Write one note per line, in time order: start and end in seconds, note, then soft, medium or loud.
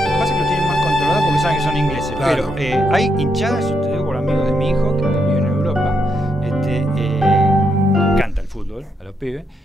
0.00 0.12 G2 soft
0.00 0.38 D4 soft
0.00 0.38 G4 soft
0.00 0.12 A#4 soft
0.06 1.86 D2 soft
0.06 2.31 A5 medium
0.39 0.69 D4 soft
0.39 0.69 G4 soft
0.39 0.69 A4 soft
0.69 0.98 D4 soft
0.69 0.99 G4 soft
0.69 0.99 A4 soft
0.98 1.28 D4 soft
0.98 1.28 G4 soft
0.98 1.29 A4 soft
1.29 1.57 D4 soft
1.29 1.57 G4 soft
1.29 1.58 A4 soft
1.58 2.15 D4 soft
1.58 1.91 G4 soft
1.58 2.16 A4 soft
1.87 2.78 D2 soft
2.16 2.45 D4 soft
2.16 2.45 F#4 soft
2.16 2.46 A4 soft
2.46 3.50 D4 soft
2.46 2.78 F#4 soft
2.46 2.78 A4 soft
2.72 5.03 G2 medium
2.72 3.52 G4 medium
2.72 5.05 G5 medium
3.14 4.65 A#3 soft
3.50 4.29 D4 medium
3.50 4.29 G4 soft
3.50 5.01 D5 medium
3.92 5.07 D3 soft
4.27 5.76 C4 medium
4.27 5.02 D4 soft
4.27 5.07 G4 soft
4.27 5.55 C5 medium
4.66 5.07 A#3 soft
5.02 7.22 G2 medium
5.02 5.76 D4 medium
5.02 8.21 D5 medium
5.42 6.86 A3 soft
5.75 6.50 C4 soft
5.75 6.50 D4 soft
5.75 7.26 F#4 medium
5.75 7.25 F#5 medium
6.14 7.26 D3 soft
6.51 7.27 C4 soft
6.51 7.97 D4 medium
6.87 7.27 A3 soft
7.21 8.21 G2 medium
7.21 8.21 G4 medium
7.21 8.21 G5 loud
7.62 8.21 G3 soft
7.94 8.21 A#3 soft
7.94 8.21 D4 soft
7.94 8.21 F4 medium
7.94 8.21 F5 medium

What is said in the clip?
lo que pasa es que los tienen más controlados porque saben que son ingleses. Claro. Pero eh, hay hinchadas, yo te digo por amigos de mi hijo que, que viven en Europa, este, eh, le encanta el fútbol a los pibes.